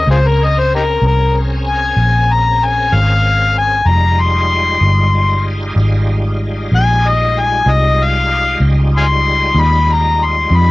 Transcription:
0, 0, Header, 1, 4, 480
1, 0, Start_track
1, 0, Key_signature, -4, "minor"
1, 0, Tempo, 631446
1, 59, Time_signature, 12, 3, 24, 8
1, 8136, End_track
2, 0, Start_track
2, 0, Title_t, "Harmonica"
2, 0, Program_c, 0, 22
2, 82, Note_on_c, 0, 65, 61
2, 82, Note_on_c, 0, 68, 61
2, 82, Note_on_c, 0, 72, 87
2, 132, Note_off_c, 0, 68, 0
2, 141, Note_off_c, 0, 65, 0
2, 209, Note_on_c, 0, 70, 82
2, 220, Note_off_c, 0, 72, 0
2, 335, Note_on_c, 0, 75, 91
2, 347, Note_off_c, 0, 70, 0
2, 447, Note_on_c, 0, 72, 85
2, 458, Note_off_c, 0, 75, 0
2, 545, Note_off_c, 0, 72, 0
2, 572, Note_on_c, 0, 63, 54
2, 572, Note_on_c, 0, 67, 54
2, 572, Note_on_c, 0, 70, 78
2, 626, Note_off_c, 0, 67, 0
2, 629, Note_off_c, 0, 63, 0
2, 789, Note_off_c, 0, 70, 0
2, 810, Note_on_c, 0, 70, 86
2, 1027, Note_off_c, 0, 70, 0
2, 1278, Note_on_c, 0, 80, 81
2, 1769, Note_on_c, 0, 82, 83
2, 1781, Note_off_c, 0, 80, 0
2, 2012, Note_on_c, 0, 80, 87
2, 2023, Note_off_c, 0, 82, 0
2, 2234, Note_on_c, 0, 77, 104
2, 2245, Note_off_c, 0, 80, 0
2, 2692, Note_off_c, 0, 77, 0
2, 2724, Note_on_c, 0, 80, 89
2, 2950, Note_on_c, 0, 82, 86
2, 2961, Note_off_c, 0, 80, 0
2, 3198, Note_on_c, 0, 84, 101
2, 3210, Note_off_c, 0, 82, 0
2, 4120, Note_off_c, 0, 84, 0
2, 5134, Note_on_c, 0, 80, 107
2, 5388, Note_on_c, 0, 75, 90
2, 5399, Note_off_c, 0, 80, 0
2, 5620, Note_on_c, 0, 80, 95
2, 5631, Note_off_c, 0, 75, 0
2, 5862, Note_on_c, 0, 75, 89
2, 5874, Note_off_c, 0, 80, 0
2, 6113, Note_on_c, 0, 77, 92
2, 6124, Note_off_c, 0, 75, 0
2, 6552, Note_off_c, 0, 77, 0
2, 6823, Note_on_c, 0, 77, 69
2, 6823, Note_on_c, 0, 80, 69
2, 6823, Note_on_c, 0, 84, 99
2, 6879, Note_off_c, 0, 77, 0
2, 6886, Note_off_c, 0, 80, 0
2, 7307, Note_on_c, 0, 83, 95
2, 7318, Note_off_c, 0, 84, 0
2, 7545, Note_on_c, 0, 82, 82
2, 7556, Note_off_c, 0, 83, 0
2, 7789, Note_on_c, 0, 84, 76
2, 7801, Note_off_c, 0, 82, 0
2, 8029, Note_on_c, 0, 83, 94
2, 8040, Note_off_c, 0, 84, 0
2, 8136, Note_off_c, 0, 83, 0
2, 8136, End_track
3, 0, Start_track
3, 0, Title_t, "Tonewheel organ"
3, 0, Program_c, 1, 16
3, 42, Note_on_c, 1, 61, 66
3, 43, Note_on_c, 1, 60, 71
3, 49, Note_on_c, 1, 68, 73
3, 49, Note_on_c, 1, 70, 66
3, 2901, Note_off_c, 1, 61, 0
3, 2902, Note_off_c, 1, 60, 0
3, 2905, Note_off_c, 1, 68, 0
3, 2905, Note_off_c, 1, 70, 0
3, 2952, Note_on_c, 1, 65, 70
3, 2953, Note_on_c, 1, 55, 73
3, 2955, Note_on_c, 1, 56, 70
3, 2955, Note_on_c, 1, 63, 68
3, 5796, Note_off_c, 1, 65, 0
3, 5797, Note_off_c, 1, 55, 0
3, 5798, Note_off_c, 1, 56, 0
3, 5798, Note_off_c, 1, 63, 0
3, 5810, Note_on_c, 1, 63, 76
3, 5812, Note_on_c, 1, 65, 65
3, 5820, Note_on_c, 1, 56, 69
3, 5821, Note_on_c, 1, 55, 70
3, 8136, Note_off_c, 1, 55, 0
3, 8136, Note_off_c, 1, 56, 0
3, 8136, Note_off_c, 1, 63, 0
3, 8136, Note_off_c, 1, 65, 0
3, 8136, End_track
4, 0, Start_track
4, 0, Title_t, "Fingered electric bass"
4, 0, Program_c, 2, 33
4, 55, Note_on_c, 2, 37, 77
4, 755, Note_off_c, 2, 37, 0
4, 772, Note_on_c, 2, 36, 80
4, 1473, Note_off_c, 2, 36, 0
4, 1493, Note_on_c, 2, 34, 78
4, 2194, Note_off_c, 2, 34, 0
4, 2223, Note_on_c, 2, 32, 88
4, 2919, Note_off_c, 2, 32, 0
4, 2931, Note_on_c, 2, 29, 75
4, 3633, Note_off_c, 2, 29, 0
4, 3657, Note_on_c, 2, 31, 80
4, 4356, Note_off_c, 2, 31, 0
4, 4377, Note_on_c, 2, 32, 88
4, 5076, Note_off_c, 2, 32, 0
4, 5106, Note_on_c, 2, 34, 80
4, 5801, Note_off_c, 2, 34, 0
4, 5822, Note_on_c, 2, 36, 82
4, 6519, Note_off_c, 2, 36, 0
4, 6538, Note_on_c, 2, 37, 84
4, 7237, Note_off_c, 2, 37, 0
4, 7256, Note_on_c, 2, 39, 87
4, 7956, Note_off_c, 2, 39, 0
4, 7986, Note_on_c, 2, 41, 82
4, 8136, Note_off_c, 2, 41, 0
4, 8136, End_track
0, 0, End_of_file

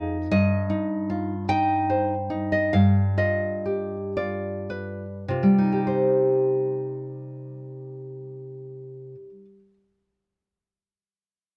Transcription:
0, 0, Header, 1, 2, 480
1, 0, Start_track
1, 0, Key_signature, -3, "minor"
1, 0, Tempo, 779221
1, 193, Time_signature, 12, 3, 24, 8
1, 1159, Tempo, 851064
1, 1639, Tempo, 934579
1, 2119, Tempo, 1034483
1, 2599, Tempo, 1171875
1, 3079, Tempo, 1048951
1, 5681, End_track
2, 0, Start_track
2, 0, Title_t, "Nylon-string guitar"
2, 0, Program_c, 0, 24
2, 0, Note_on_c, 0, 41, 60
2, 0, Note_on_c, 0, 63, 56
2, 0, Note_on_c, 0, 68, 56
2, 0, Note_on_c, 0, 77, 84
2, 100, Note_off_c, 0, 68, 0
2, 168, Note_off_c, 0, 77, 0
2, 170, Note_off_c, 0, 41, 0
2, 192, Note_off_c, 0, 63, 0
2, 193, Note_on_c, 0, 43, 66
2, 194, Note_on_c, 0, 75, 81
2, 430, Note_on_c, 0, 63, 52
2, 676, Note_on_c, 0, 65, 44
2, 814, Note_off_c, 0, 63, 0
2, 886, Note_off_c, 0, 75, 0
2, 915, Note_off_c, 0, 65, 0
2, 916, Note_on_c, 0, 63, 52
2, 918, Note_on_c, 0, 79, 85
2, 1168, Note_on_c, 0, 72, 51
2, 1302, Note_off_c, 0, 63, 0
2, 1395, Note_on_c, 0, 63, 52
2, 1495, Note_off_c, 0, 79, 0
2, 1520, Note_on_c, 0, 75, 62
2, 1544, Note_off_c, 0, 72, 0
2, 1617, Note_off_c, 0, 43, 0
2, 1637, Note_on_c, 0, 77, 68
2, 1639, Note_off_c, 0, 63, 0
2, 1641, Note_off_c, 0, 75, 0
2, 1641, Note_on_c, 0, 43, 55
2, 1863, Note_off_c, 0, 77, 0
2, 1866, Note_on_c, 0, 65, 49
2, 1868, Note_on_c, 0, 75, 68
2, 2113, Note_on_c, 0, 67, 42
2, 2254, Note_off_c, 0, 65, 0
2, 2329, Note_off_c, 0, 75, 0
2, 2348, Note_off_c, 0, 67, 0
2, 2351, Note_on_c, 0, 65, 42
2, 2351, Note_on_c, 0, 74, 59
2, 2597, Note_on_c, 0, 71, 42
2, 2742, Note_off_c, 0, 65, 0
2, 2836, Note_off_c, 0, 43, 0
2, 2837, Note_on_c, 0, 48, 53
2, 2846, Note_on_c, 0, 65, 41
2, 2897, Note_on_c, 0, 55, 42
2, 2960, Note_on_c, 0, 63, 39
2, 2989, Note_off_c, 0, 71, 0
2, 3018, Note_on_c, 0, 67, 45
2, 3063, Note_off_c, 0, 74, 0
2, 3077, Note_on_c, 0, 72, 46
2, 3081, Note_off_c, 0, 65, 0
2, 4577, Note_off_c, 0, 48, 0
2, 4644, Note_off_c, 0, 55, 0
2, 4715, Note_off_c, 0, 63, 0
2, 4779, Note_off_c, 0, 67, 0
2, 4845, Note_off_c, 0, 72, 0
2, 5681, End_track
0, 0, End_of_file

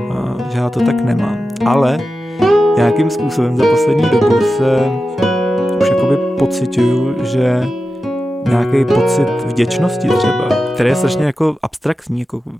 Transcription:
0, 0, Header, 1, 3, 480
1, 0, Start_track
1, 0, Key_signature, 5, "major"
1, 0, Tempo, 819672
1, 699, Tempo, 797872
1, 1177, Time_signature, 4, 2, 24, 8
1, 4059, Tempo, 819672
1, 6666, End_track
2, 0, Start_track
2, 0, Title_t, "Nylon-string guitar"
2, 0, Program_c, 0, 24
2, 0, Note_on_c, 0, 71, 73
2, 576, Note_off_c, 0, 71, 0
2, 1436, Note_on_c, 0, 68, 89
2, 2117, Note_off_c, 0, 68, 0
2, 2162, Note_on_c, 0, 70, 91
2, 2404, Note_off_c, 0, 70, 0
2, 2406, Note_on_c, 0, 71, 81
2, 2455, Note_off_c, 0, 71, 0
2, 2464, Note_on_c, 0, 70, 72
2, 2511, Note_off_c, 0, 70, 0
2, 2516, Note_on_c, 0, 68, 80
2, 2563, Note_off_c, 0, 68, 0
2, 2569, Note_on_c, 0, 70, 78
2, 2616, Note_off_c, 0, 70, 0
2, 2631, Note_on_c, 0, 68, 86
2, 3116, Note_off_c, 0, 68, 0
2, 3123, Note_on_c, 0, 71, 89
2, 3471, Note_off_c, 0, 71, 0
2, 3473, Note_on_c, 0, 73, 84
2, 4407, Note_off_c, 0, 73, 0
2, 5303, Note_on_c, 0, 70, 83
2, 5801, Note_off_c, 0, 70, 0
2, 5801, Note_on_c, 0, 68, 83
2, 6003, Note_off_c, 0, 68, 0
2, 6006, Note_on_c, 0, 71, 90
2, 6032, Note_off_c, 0, 71, 0
2, 6034, Note_on_c, 0, 70, 74
2, 6074, Note_off_c, 0, 70, 0
2, 6084, Note_on_c, 0, 71, 87
2, 6239, Note_off_c, 0, 71, 0
2, 6242, Note_on_c, 0, 75, 98
2, 6666, Note_off_c, 0, 75, 0
2, 6666, End_track
3, 0, Start_track
3, 0, Title_t, "Nylon-string guitar"
3, 0, Program_c, 1, 24
3, 0, Note_on_c, 1, 47, 55
3, 0, Note_on_c, 1, 56, 43
3, 212, Note_off_c, 1, 56, 0
3, 229, Note_on_c, 1, 59, 57
3, 461, Note_off_c, 1, 59, 0
3, 463, Note_on_c, 1, 58, 54
3, 691, Note_off_c, 1, 58, 0
3, 695, Note_on_c, 1, 56, 55
3, 928, Note_off_c, 1, 56, 0
3, 946, Note_on_c, 1, 58, 53
3, 1157, Note_off_c, 1, 47, 0
3, 1175, Note_off_c, 1, 58, 0
3, 1177, Note_on_c, 1, 52, 63
3, 1419, Note_on_c, 1, 59, 47
3, 1650, Note_off_c, 1, 59, 0
3, 1665, Note_on_c, 1, 63, 55
3, 1891, Note_off_c, 1, 63, 0
3, 1898, Note_on_c, 1, 59, 46
3, 2127, Note_off_c, 1, 59, 0
3, 2141, Note_on_c, 1, 63, 64
3, 2369, Note_off_c, 1, 63, 0
3, 2378, Note_on_c, 1, 59, 60
3, 2607, Note_off_c, 1, 59, 0
3, 2609, Note_on_c, 1, 63, 54
3, 2843, Note_off_c, 1, 63, 0
3, 2852, Note_on_c, 1, 59, 53
3, 3068, Note_off_c, 1, 52, 0
3, 3086, Note_off_c, 1, 59, 0
3, 3097, Note_on_c, 1, 54, 60
3, 3336, Note_on_c, 1, 61, 46
3, 3568, Note_off_c, 1, 61, 0
3, 3576, Note_on_c, 1, 64, 45
3, 3809, Note_off_c, 1, 64, 0
3, 3816, Note_on_c, 1, 61, 44
3, 4052, Note_off_c, 1, 61, 0
3, 4061, Note_on_c, 1, 64, 55
3, 4293, Note_off_c, 1, 64, 0
3, 4298, Note_on_c, 1, 61, 43
3, 4534, Note_off_c, 1, 61, 0
3, 4550, Note_on_c, 1, 64, 46
3, 4783, Note_off_c, 1, 64, 0
3, 4793, Note_on_c, 1, 61, 42
3, 5009, Note_off_c, 1, 54, 0
3, 5027, Note_off_c, 1, 61, 0
3, 5043, Note_on_c, 1, 47, 57
3, 5290, Note_on_c, 1, 54, 43
3, 5515, Note_off_c, 1, 54, 0
3, 5518, Note_on_c, 1, 63, 52
3, 5747, Note_off_c, 1, 63, 0
3, 5754, Note_on_c, 1, 54, 42
3, 5985, Note_off_c, 1, 54, 0
3, 5994, Note_on_c, 1, 66, 54
3, 6224, Note_off_c, 1, 66, 0
3, 6235, Note_on_c, 1, 63, 53
3, 6461, Note_off_c, 1, 63, 0
3, 6467, Note_on_c, 1, 54, 54
3, 6666, Note_off_c, 1, 47, 0
3, 6666, Note_off_c, 1, 54, 0
3, 6666, End_track
0, 0, End_of_file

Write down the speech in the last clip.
Že já to tak nemám. Ale nějakým způsobem za poslední dobu se už jakoby pocituju, že nějaký pocit vděčnosti třeba, který je strašně jako abstraktní, jako